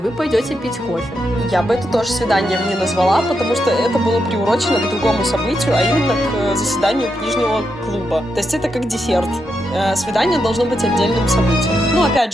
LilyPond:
<<
  \new Staff \with { instrumentName = "Violin section" } { \time 6/8 \key fis \major \tempo 4. = 109 ais''8 dis'''8 cis'''8 b''8 ais''8 cis'''8 | b''8 ais''8 gis''8 fis''8 ais''8 b''8 | cis'''8 fis'''8 eis'''8 dis'''8 cis'''8 eis'''8 | dis'''8 cis'''8 b''8 ais''4 r8 |
\key ees \minor bes''8 f'''8 ees'''8 des'''8 b''8 dis'''8 | des'''8 f'''8 ees'''8 des'''8 ces'''8 ces'''8 | c'''8 f'''8 ees'''8 d'''4 c'''8 | bes''2~ bes''8 r8 |
ges''8 aes''8 bes''8 des'''8 ces'''8 bes''8 | aes''8 ces'''8 bes''4 aes''8 bes''8 | b''8 des'''8 dis'''8 e'''4 b''8 | }
  \new Staff \with { instrumentName = "Violin section" } { \time 6/8 \key fis \major ais'8 dis''8 cis''8 b'8 ais'8 cis''8 | b'8 ais'8 gis'8 fis'8 ais'8 b'8 | cis''8 fis''8 eis''8 dis''8 cis''8 eis''8 | dis''8 cis''8 b'8 ais'4 r8 |
\key ees \minor bes'8 f''8 ees''8 des''8 b'8 dis''8 | des''8 f''8 ees''8 des''8 ces''8 ces''8 | c''8 f''8 ees''8 d''4 c''8 | bes'2~ bes'8 r8 |
ges'8 aes'8 bes'8 des''8 ces''8 bes'8 | aes'8 ces''8 bes'4 aes'8 bes'8 | b'8 des''8 dis''8 e''4 b'8 | }
  \new Staff \with { instrumentName = "Viola section" } { \time 6/8 \key fis \major << { ais8 dis'8 cis'8 b8 ais8 cis'8 | b8 ais8 gis8 fis8 ais8 b8 | gis'8 eis'8 gis'8 eis'8 gis'8 eis'8 | fis'8 ais'8 fis'8 ais'8 fis'8 ais'8 |
\key ees \minor ges'4. fis'4. | ges'4. aes'8. ges'8. | f'2. | f'4. d'8 ges'8 f'8 |
ees'4. des'4. | d'4. ees'4. | dis'4. e'4. | } \\ { r2. | r2. | eis'8 cis'8 eis'8 cis'8 eis'8 cis'8 | ais8 cis'8 ais8 cis'8 ais8 cis'8 |
ees'4. dis'4. | des'4. ees'4. | ees'2. | d'4. r4. |
bes4. bes4. | bes4. bes4. | fis4. b4. | } >> }
  \new Staff \with { instrumentName = "Cello section" } { \time 6/8 \key fis \major ais8 dis'8 cis'8 b8 ais8 cis'8 | b8 ais8 gis8 fis8 ais8 b8 | cis'8 fis'8 eis'8 dis'8 cis'8 eis'8 | dis'8 cis'8 b8 ais4 r8 |
\key ees \minor bes8 f'8 ees'8 des'8 b8 dis'8 | des'8 f'8 ees'8 des'8 ces'8 ces'8 | c'8 f'8 ees'8 d'4 c'8 | bes2~ bes8 r8 |
ees,4. ges,4. | f,4. ges,4. | b,4. gis,4. | }
  \new Staff \with { instrumentName = "Double bass section" } { \clef bass \time 6/8 \key fis \major ais,,8 dis,8 cis,8 b,,8 ais,,8 cis,8 | b,,8 ais,,8 gis,,8 fis,,8 ais,,8 b,,8 | eis,4. eis,4. | fis,4. fis,4. |
\key ees \minor ges,4. b,,4. | bes,,4. aes,,4. | a,,2. | bes,,2~ bes,,8 r8 |
ees,4. ges,,4. | f,,4. ges,,4. | b,,4. gis,,4. | }
>>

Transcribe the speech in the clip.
вы пойдете пить кофе? Я бы это тоже свиданием не назвала, потому что это было приурочено к другому событию, а именно к заседанию книжного клуба. То есть это как десерт. Э, свидание должно быть отдельным событием. Ну, опять